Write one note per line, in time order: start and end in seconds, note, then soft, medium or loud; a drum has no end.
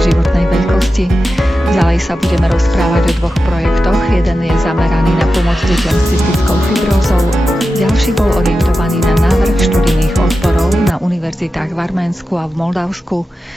0.00 0.17 G#3 medium
0.00 0.18 B3 medium
0.00 0.23 B3 medium
0.00 0.18 E4 medium
0.00 0.23 E4 medium
0.00 0.18 G#4 medium
0.00 0.23 G#4 medium
0.00 0.23 B4 medium
0.11 kick loud
0.25 0.59 F#1 loud
0.25 0.65 C#4 medium
0.25 0.65 F#4 medium
0.25 0.65 A#4 medium
0.25 0.65 C#5 loud
0.25 kick medium
0.53 0.74 F#3 medium
0.53 0.74 A#3 medium
0.53 0.74 C#4 loud
0.53 0.75 F#4 medium
0.68 1.01 G#1 medium
0.68 0.80 C#4 medium
0.68 0.80 F#4 medium
0.68 0.80 A#4 medium
0.68 0.80 C#5 medium
0.82 snare medium
1.09 1.32 F#1 medium
1.09 1.30 F#3 medium
1.09 1.24 A#3 medium
1.09 1.24 C#4 medium
1.09 1.23 F#4 medium
1.25 finger snap medium
1.25 muted nylon-string guitar stroke soft
1.25 snare loud
1.38 1.72 C#2 loud
1.38 2.17 C#4 medium
1.38 2.17 E4 medium
1.38 2.17 G#4 medium
1.38 2.17 C#5 loud
1.38 kick loud
1.66 1.87 G#3 medium
1.66 1.87 C#4 medium
1.66 1.88 E4 medium
1.66 1.88 G#4 loud
1.81 2.04 B1 medium
1.81 kick loud
2.23 2.35 C#2 loud
2.23 2.44 G#3 medium
2.23 2.49 C#4 medium
2.23 2.44 C#4 medium
2.23 2.49 E4 medium
2.23 2.44 E4 medium
2.23 2.49 G#4 medium
2.23 2.44 G#4 loud
2.23 2.50 C#5 medium
2.23 finger snap medium
2.23 snare loud
2.38 kick loud
2.51 2.85 A1 loud
2.51 2.91 C#4 medium
2.51 2.91 E4 medium
2.51 2.91 A4 medium
2.51 2.91 B4 loud
2.51 kick medium
2.79 3.00 E3 medium
2.79 3.01 B3 medium
2.79 3.01 C#4 loud
2.79 3.01 A4 loud
2.95 3.27 A1 medium
2.95 3.06 C#4 medium
2.95 3.06 E4 medium
2.95 3.06 A4 medium
2.95 3.07 B4 medium
3.08 finger snap medium
3.08 snare loud
3.36 3.58 B1 medium
3.36 3.57 E3 medium
3.36 3.51 B3 medium
3.36 3.50 C#4 medium
3.36 3.50 A4 medium
3.36 kick loud
3.51 muted nylon-string guitar stroke soft
3.64 3.98 E1 loud
3.64 4.43 B3 loud
3.64 4.43 E4 medium
3.64 4.43 G#4 medium
3.64 4.43 B4 loud
3.92 4.13 G#3 medium
3.92 4.14 B3 medium
3.92 4.14 E4 medium
3.92 4.14 G#4 medium
4.08 4.30 G#1 medium
4.49 4.61 E1 medium
4.49 4.70 G#3 medium
4.49 4.76 B3 medium
4.49 4.70 B3 medium
4.49 4.76 E4 medium
4.49 4.71 E4 medium
4.49 4.76 G#4 medium
4.49 4.71 G#4 medium
4.49 4.76 B4 medium
4.78 5.12 F#1 loud
4.78 5.17 A#3 medium
4.78 5.18 C#4 medium
4.78 5.18 F#4 medium
4.78 5.18 A#4 loud
4.78 reverse cymbal medium
5.06 5.27 F#3 medium
5.06 5.27 A#3 medium
5.06 5.27 C#4 medium
5.06 5.27 F#4 loud
5.21 5.53 G#1 medium
5.21 5.33 A#3 medium
5.21 5.33 C#4 medium
5.21 5.33 F#4 medium
5.21 5.33 A#4 medium
5.21 cross-stick loud
5.34 snare medium
5.62 5.85 F#1 medium
5.62 5.83 F#3 medium
5.62 5.77 A#3 medium
5.62 5.77 C#4 medium
5.62 5.76 F#4 medium
5.77 finger snap medium
5.77 muted nylon-string guitar stroke soft
5.77 snare loud
5.91 6.25 C#2 loud
5.91 7.03 E3 medium
5.91 6.04 G#3 medium
5.91 7.03 G#3 medium
5.91 6.04 C#4 medium
5.91 7.03 C#4 medium
5.91 6.04 E4 medium
5.91 6.01 G#4 loud
5.91 6.04 G#4 loud
5.91 kick loud
5.91 closed hi-hat medium
5.91 downlifter medium
5.91 shaker medium
6.06 closed hi-hat soft
6.06 shaker medium
6.19 6.40 G#3 medium
6.19 6.40 C#4 medium
6.19 6.40 E4 loud
6.19 6.41 G#4 medium
6.19 closed hi-hat medium
6.34 6.67 C#2 medium
6.34 6.73 G#3 medium
6.34 6.73 C#4 medium
6.34 6.73 E4 medium
6.34 6.53 F#4 medium
6.34 6.73 G#4 medium
6.34 kick loud
6.34 shaker medium
6.48 closed hi-hat medium
6.48 shaker medium
6.63 shaker medium
6.76 6.97 G#3 medium
6.76 7.02 G#3 medium
6.76 7.02 C#4 medium
6.76 6.97 C#4 medium
6.76 7.02 E4 medium
6.76 6.97 E4 medium
6.76 6.95 G#4 medium
6.76 7.02 G#4 medium
6.76 6.97 G#4 medium
6.76 finger snap loud
6.76 snare loud
6.76 closed hi-hat medium
6.76 shaker medium
6.91 kick loud
6.91 shaker medium
7.04 7.48 A1 loud
7.04 8.16 C#3 medium
7.04 8.16 A3 medium
7.04 7.17 B3 loud
7.04 9.29 B3 medium
7.04 7.17 C#4 medium
7.04 7.17 E4 medium
7.04 7.18 A4 loud
7.04 kick medium
7.04 closed hi-hat medium
7.04 shaker medium
7.19 closed hi-hat medium
7.19 shaker medium
7.32 7.53 E3 medium
7.32 7.53 B3 medium
7.32 7.54 C#4 medium
7.32 7.54 A4 medium
7.32 closed hi-hat medium
7.47 7.59 B3 medium
7.47 7.59 C#4 medium
7.47 7.59 E4 medium
7.47 7.59 A4 medium
7.47 shaker medium
7.61 8.02 A4 medium
7.61 finger snap medium
7.61 snare loud
7.61 closed hi-hat medium
7.61 shaker medium
7.76 closed hi-hat medium
7.76 shaker medium
7.89 8.01 A1 loud
7.89 8.10 E3 medium
7.89 8.04 B3 medium
7.89 8.03 C#4 medium
7.89 8.03 A4 medium
7.89 kick loud
7.89 closed hi-hat medium
8.04 muted nylon-string guitar stroke medium
8.04 shaker medium
8.17 8.51 E1 loud
8.17 9.30 E3 medium
8.17 8.30 G#3 loud
8.17 9.30 G#3 medium
8.17 8.31 B3 medium
8.17 8.31 E4 medium
8.17 8.27 G#4 loud
8.17 8.31 G#4 loud
8.17 kick loud
8.17 closed hi-hat medium
8.17 shaker medium
8.32 closed hi-hat soft
8.32 shaker medium
8.45 8.66 G#3 medium
8.45 8.67 B3 medium
8.45 8.67 E4 medium
8.45 8.67 G#4 medium
8.45 closed hi-hat medium
8.45 high timbale medium
8.61 8.83 F#1 medium
8.61 8.99 G#3 medium
8.61 8.99 B3 medium
8.61 8.99 E4 medium
8.61 8.79 F#4 medium
8.61 8.99 G#4 medium
8.61 kick loud
8.61 shaker medium
8.74 closed hi-hat medium
8.74 shaker medium
8.89 shaker medium
9.02 9.14 E1 loud
9.02 9.23 G#3 medium
9.02 9.28 G#3 medium
9.02 9.29 B3 medium
9.02 9.23 B3 medium
9.02 9.29 E4 medium
9.02 9.24 E4 medium
9.02 9.21 G#4 medium
9.02 9.29 G#4 medium
9.02 9.24 G#4 loud
9.02 closed hi-hat medium
9.02 shaker medium
9.17 kick loud
9.17 shaker medium
9.30 9.64 F#1 loud
9.30 10.43 F#3 medium
9.30 9.44 A#3 medium
9.30 10.43 A#3 medium
9.30 9.44 C#4 medium
9.30 10.90 C#4 medium
9.30 9.44 F#4 medium
9.30 9.41 A#4 medium
9.30 9.44 A#4 loud
9.30 kick medium
9.30 closed hi-hat medium
9.30 shaker medium
9.45 closed hi-hat medium
9.45 shaker medium
9.59 9.80 F#3 medium
9.59 9.80 A#3 medium
9.59 9.80 C#4 medium
9.59 9.80 F#4 loud
9.59 9.69 A#4 medium
9.59 closed hi-hat medium
9.74 10.06 E1 medium
9.74 9.86 A#3 medium
9.74 9.86 C#4 medium
9.74 9.86 F#4 medium
9.74 9.86 A#4 medium
9.74 shaker medium
9.87 snare medium
9.87 closed hi-hat medium
9.87 shaker medium
10.02 closed hi-hat medium
10.02 shaker medium
10.15 10.38 F#1 medium
10.15 10.36 F#3 medium
10.15 10.30 A#3 medium
10.15 10.30 C#4 medium
10.15 10.29 F#4 medium
10.15 closed hi-hat medium
10.30 finger snap loud
10.30 muted nylon-string guitar stroke soft
10.30 snare loud
10.30 shaker medium
10.44 10.78 C#2 loud
10.44 10.90 E3 medium
10.44 10.57 G#3 medium
10.44 10.90 G#3 medium
10.44 10.57 C#4 medium
10.44 10.57 E4 medium
10.44 10.54 G#4 medium
10.44 10.57 G#4 loud
10.44 kick loud
10.44 closed hi-hat medium
10.44 shaker medium
10.59 closed hi-hat soft
10.59 shaker medium
10.72 10.90 G#3 medium
10.72 10.90 C#4 medium
10.72 10.90 E4 medium
10.72 10.90 G#4 medium
10.72 closed hi-hat medium
10.87 10.90 C#2 medium
10.87 10.90 G#3 medium
10.87 10.90 C#4 medium
10.87 10.90 F#4 medium
10.87 kick loud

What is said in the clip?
životnej veľkosti. Ďalej sa budeme rozprávať o dvoch projektoch. Jeden je zameraný na pomoc deťom s cystickou fibrózou, ďalší bol orientovaný na návrh študijných odborov na univerzitách v Arménsku a v Moldavsku.